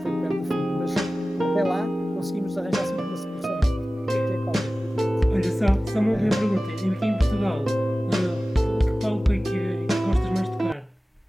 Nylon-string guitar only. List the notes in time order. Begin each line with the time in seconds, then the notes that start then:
0.05 D#4
0.30 G4
0.51 G#4
1.40 A#4
1.65 G#4
2.74 C5
2.98 D5
3.44 D#5
3.63 D5
4.08 C5
4.98 A4
5.87 G4
6.32 C5
6.57 D5
7.02 E5
7.22 D5
7.66 C5
8.56 A4
9.46 G4
9.91 E4
10.15 F#4
10.60 E4